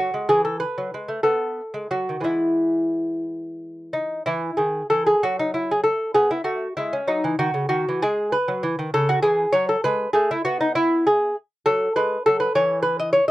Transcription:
Already playing: F#3 F#4
0.14 G#3
0.29 E3 G#4
0.45 A4
0.60 B4
0.78 F#3
0.94 G#3
1.08 A3
1.23 B3 A4
1.74 G#3
1.91 F#3 F#4
2.09 D#3
2.20 E3 G#3 B3
2.24 E4
3.93 D#4
4.26 E3 E4
4.57 D#3 G#4
4.90 E3 A4
5.06 G#4
5.23 F#3 F#4
5.39 D#4
5.54 E4
5.71 G#4
5.84 A4
6.14 B3 G#4
6.31 E4
6.44 A3 F#4
6.77 G#3 E4
6.93 C#4
7.07 F#3 D#4
7.24 E3
7.39 D#3 F#4
7.54 C#3
7.69 D#3 F#4
7.89 E3
8.02 G#3 G#4
8.32 B4
8.48 F#3
8.63 E3
8.79 D#3
8.94 C#3 A4
9.09 F#4
9.23 E3 G#4
9.52 F#3 C#5
9.69 A4
9.84 G#3 B4
10.13 A3 G#4
10.31 E4
10.45 B3 F#4
10.61 D#4
10.75 E4
11.07 G#4
11.66 F#3 A4
11.96 G#3 B4
12.26 F#3 A4
12.40 B4
12.55 E3 C#5
12.82 B4
12.99 D#5
13.13 C#5

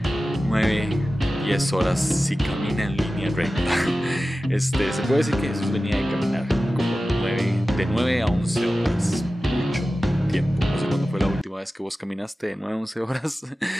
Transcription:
0.04 C#2 C#3 F3 G#3, kick, closed hi-hat
0.34 C2 C#3 F3, closed hi-hat
0.63 G#1 C#3 F3, kick, snare, closed hi-hat
0.92 C#3 F3, closed hi-hat
1.21 C#3 F3 G#3, kick, closed hi-hat
1.51 C#3 F3, closed hi-hat
1.80 C2 C#3 F3, kick, snare, closed hi-hat
2.10 C2 C#3 F3, closed hi-hat
2.39 D2 D3 F3 A3, kick, closed hi-hat
2.69 C2 D3 F3, closed hi-hat
2.98 A1 D3 F3, kick, snare, closed hi-hat
3.26 D3 F3, closed hi-hat
3.43 snare
3.55 F2 C3 F3, kick, closed hi-hat
3.85 F2 C3 F3, closed hi-hat
4.15 F2 C3
4.43 F2 C3
4.73 C3 G3 C4, kick, crash
5.03 A#2 C3 G3, closed hi-hat
5.32 G2 C3 G3, kick, snare
5.62 C3 G3, closed hi-hat
5.92 C3 G3 C4, kick
6.21 C3 G3, closed hi-hat
6.50 A#2 C3 G3, kick, snare
6.79 A#2 F3 A#3, closed hi-hat
7.09 A#2 F3 A#3, kick
7.39 G2 A#2 F3, closed hi-hat
7.69 F2 A#2 F3, kick, snare
7.97 A#2 F3, closed hi-hat
8.27 A#2 F3, kick
8.56 A#2 F3 A#3, closed hi-hat
8.85 G2 A#2 F3, kick, snare
9.13 D2 A#2 F3, closed hi-hat
9.44 C#2 C#3 F3 G#3, kick
9.73 C2 C#3 F3, closed hi-hat
10.03 G#1 C#3 F3, kick, snare
10.33 C#3 F3, closed hi-hat
10.61 C#3 F3 G#3, kick
10.91 C#3 F3, closed hi-hat
11.20 C2 C#3 F3, kick, snare

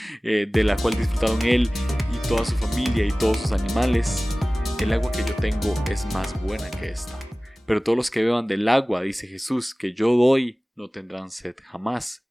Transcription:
0.54 C2 C3 G3 C4 D#4 A#4 D5, kick, cabasa
0.68 F4, closed hi-hat
0.78 C5, open hi-hat, muted conga, cabasa
0.92 C2 D#4 A#4 D5, finger snap, closed hi-hat, high conga, cabasa
1.03 kick, cabasa
1.16 D#4, closed hi-hat, muted conga
1.27 C2 D#4 A#4 D5, open hi-hat, high conga, cabasa
1.41 A#4, finger snap, closed hi-hat, cabasa
1.51 C2, kick, muted conga, low conga, cabasa
1.65 closed hi-hat
1.75 C2 D#4 A#4 D5, open hi-hat, high conga, cabasa
1.89 A#3, closed hi-hat, muted conga, high conga, low conga, cabasa
1.99 D#4, finger snap, kick, mid tom, cabasa
2.13 G1 D#4 A#4 D5, closed hi-hat
2.24 mid tom, open hi-hat, low conga, cabasa
2.37 C4, finger snap, closed hi-hat, muted conga, cabasa
2.48 C2 D#4 A#4 D5, kick, cabasa
2.62 F4, open hi-hat
2.72 open hi-hat, muted conga, low conga, cabasa
2.86 C2 G3 D#4 A#4 D5, finger snap, closed hi-hat, mid tom, high conga, cabasa
2.96 kick, cabasa
3.10 C4, closed hi-hat, muted conga
3.20 C2 D#4 F4 A#4 D5, open hi-hat, high conga, cabasa
3.34 finger snap, closed hi-hat, cabasa
3.44 C2, kick, muted conga, low conga, cabasa
3.58 F4, closed hi-hat
3.69 C2 D#4 A#4 D5, open hi-hat, high conga, cabasa
3.82 G3, closed hi-hat, muted conga, cabasa
3.93 A#3, kick, cabasa
4.06 G1 D#4 A#4 D5, closed hi-hat, mid tom, high conga, low conga
4.17 open hi-hat, cabasa
4.30 closed hi-hat, muted conga, cabasa
4.41 C2 D#3 A#3 D#4 F4 G4 C5 G5, kick, djembe tone, cabasa
4.55 G4, closed hi-hat
4.65 D#5, open hi-hat, muted conga, cabasa
4.79 C2 F4 G4 C5, finger snap, closed hi-hat, high conga, djembe tone, djembe bass, cabasa
4.90 D#5, kick, cabasa
5.03 G4, closed hi-hat, muted conga
5.13 C2 F4 G4 C5, open hi-hat, high conga, cabasa
5.27 D5, finger snap, closed hi-hat, cabasa
5.38 C2 F5, kick, muted conga, djembe tone, low conga, cabasa
5.52 closed hi-hat, djembe slap
5.62 C2 F4 G4 C5, open hi-hat, high conga, djembe tone, djembe bass, cabasa
5.76 D4, closed hi-hat, muted conga, high conga, low conga, cabasa
5.86 G4 G5, finger snap, kick, mid tom, cabasa
6.00 G1 F4 G4 C5, closed hi-hat
6.10 mid tom, open hi-hat, low conga, cabasa
6.24 D#4, finger snap, closed hi-hat, muted conga, djembe slap, cabasa
6.35 C2 F4 G4 C5 F5, kick, djembe tone, cabasa
6.48 G4, open hi-hat
6.59 D#5, open hi-hat, muted conga, low conga, cabasa
6.73 C2 A#3 F4 G4 C5, finger snap, closed hi-hat, mid tom, djembe slap, high conga, djembe tone, djembe bass, cabasa
6.83 kick, cabasa
6.97 D#4, closed hi-hat, muted conga
7.07 C2 F4 G4 C5, open hi-hat, high conga, djembe tone, cabasa
7.21 finger snap, closed hi-hat, cabasa
7.31 C2, kick, muted conga, low conga, cabasa
7.45 G4, closed hi-hat
7.56 C2 F4 G4 C5, open hi-hat, djembe slap, high conga, cabasa
7.69 A#3, closed hi-hat, muted conga, djembe tone, cabasa
7.80 D4, kick, cabasa
7.93 C2 F4 G4 C5, closed hi-hat, mid tom, djembe slap, high conga, low conga
8.04 open hi-hat, cabasa
8.18 closed hi-hat, muted conga, djembe slap, cabasa

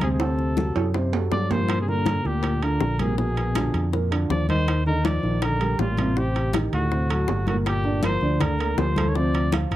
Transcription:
Already playing: D2
0.01 C3 C4 G#4 C5, high conga, high timbale
0.13 C3 G#4
0.20 C3 C4 A4 C5, high bongo, high conga, high timbale
0.39 high bongo, high conga
0.57 F#3 F#4 A4, high bongo, high conga
0.76 F#2, high bongo, high conga, high timbale
0.94 C3 C4 C5, high bongo, high conga, low timbale
1.13 F#3 F#4 A4, high bongo, high conga, low timbale
1.32 G2 F#3 D5, high bongo, low bongo, high conga, low timbale
1.51 A#2 F3 A#3 A#4 C5, high conga, low timbale
1.69 high bongo, high conga, high timbale
1.81 C3 G#4
1.88 A#2 D3 A#3 A#4, high conga
2.06 high bongo, high conga, high timbale
2.25 D2 A#2 A#3 G4 A#4, high conga
2.43 high bongo, high conga, high timbale
2.62 D3 D4 F4 A#4, high conga, high timbale
2.81 A#1, high bongo, low bongo, high conga
2.99 A#2 C3 A#3 G#4 A#4, high conga, high timbale
3.18 B2 A#3 G#4 A#4, high bongo, high conga
3.37 high bongo, high conga, high timbale
3.55 D3 D4 F4, high bongo, high conga, high timbale
3.74 F2, high bongo, high conga, high timbale
3.93 A#2 A#3 A#4, high bongo, high conga
4.11 D3 D4 F4, high bongo, high conga, high timbale
4.30 D#2 F3 D5, high bongo, low bongo, high conga
4.48 D#3 D#4 C5 D#5, high conga, high timbale
4.68 high bongo, high conga, high timbale
4.86 D3 D#3 D#4 A#4 D#5, high conga
5.05 F3 D5, high bongo, high conga, high timbale
5.23 A#1 D#3 D#4 D#5, high conga
5.42 D3 A#4, high bongo, high conga, high timbale
5.60 G3 G4 A#4, high conga, high timbale
5.79 A1 A#2 F4, high bongo, low bongo, low timbale
5.97 C3 C4 C5, high conga, high timbale
6.17 C3 C4 G4 C5, high bongo
6.35 high bongo, high conga, high timbale
6.53 D#3 D#4 G4, high bongo, high conga, high timbale
6.72 D2 A2 F#4, high bongo, high conga, high timbale
6.91 C3 C4 C5, high bongo, high conga
7.09 F#3 F#4 A4, high bongo, high conga, high timbale
7.28 G1, high bongo, low bongo, high conga, low timbale
7.47 A2 A#2 A#3 F#4 A#4, high conga, high timbale
7.65 A#2 G4, high bongo, high conga, high timbale
7.84 D3 D4 D5, high conga
8.03 F3 A#3 A#4 C5 A#5, high bongo, high conga, high timbale
8.21 D2 D3 D4 D5, high conga
8.40 D3 A#4, high bongo, high conga, low conga, high timbale
8.59 A#3 A#4 A#5, high conga, high timbale
8.78 D2 F3 C5, high bongo, low bongo, high conga, low timbale
8.96 A3 A4 A5, high conga, high timbale
9.09 D#3 C#5
9.15 C3 F3 C4 C5 D5, high bongo, high conga
9.34 high bongo, high conga, high timbale
9.52 F3 F4 F5, high bongo, high conga, high timbale
9.71 G1, high bongo, high conga, high timbale

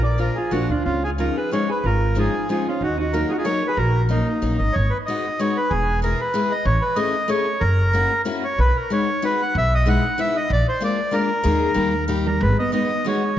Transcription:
Already playing: A#1
0.03 A#4 D5
0.18 F3 A#3 D4 F4 A#4
0.35 F4 G#4
0.51 A#1 F3 A#3 D4 F4 F#4
0.69 D2 D4 F4
0.85 C#2 C#4 F4
1.04 F4 G#4
1.18 F3 G#3 C#4 D#4 F4 A#4
1.37 G#4 B4
1.51 F3 G#3 C#4 D#4 G#4 C#5
1.70 G#4 B4
1.84 G#1 F4 A#4
2.15 F3 G#3 C#4 D#4 F4
2.19 G#4
2.49 F3 G#3 C#4 D#4 F4 G#4
2.68 C#4 F4
2.81 D#2 D#4 F#4
2.98 D#4 F#4
3.13 F#3 A#3 C#4 D#4 F#4 A#4
3.29 D#4 F4 F#4 G#4
3.38 F4 G#4
3.45 F#3 A#3 C#4 D#4 A#4 C#5
3.67 G#4 B4
3.77 A#1 F#4 A#4
4.09 F#3 A#3 C#4 D#4
4.42 A#1 F#3 A#3 C#4 D#4
4.58 G#1 D#5
4.73 G#1 C#5
4.90 B4
5.06 G#3 B3 D#4 F#4 D#5
5.39 G#3 B3 D#4 F#4 C#5
5.57 B4
5.70 E1 G#4
6.02 G#3 B3 E4 G#4 A#4
6.21 B4
6.34 G#3 B3 E4 G#4
6.51 D#5
6.65 A1 C#5
6.81 B4
6.96 A3 C#4 E4 G#4 D#5
7.28 A3 C#4 E4 G#4 C#5
7.61 F#1 A#4
7.93 A#3 C#4 E4 F#4
8.25 A#3 C#4 E4 F#4
8.44 C#5
8.58 B1 B4
8.76 A#4
8.90 G#3 B3 D#4 F#4 C#5
9.22 G#3 B3 D#4 F#4 B4
9.42 F#5
9.55 B1 E5
9.75 D#5
9.86 G#3 B3 D#4 E4 F#5
10.18 G#3 B3 D#4 E4 E5
10.37 D#5
10.50 A#1 D5
10.69 C5
10.80 G#3 A#3 D4 F4 D5
11.11 G#3 A#3 D4 F4 A#4
11.44 D#2 G#3 A#3 D#4 G#4
11.74 D#2 G3 A#3 D#4 G4
12.08 G3 A#3 D#4 G4
12.27 G3 A#4
12.41 G#1 G#3 B4
12.59 B3 D#5
12.72 G#3 B3 D#4 F#4 D#5
13.05 G#3 B3 D#4 F#4 C#5

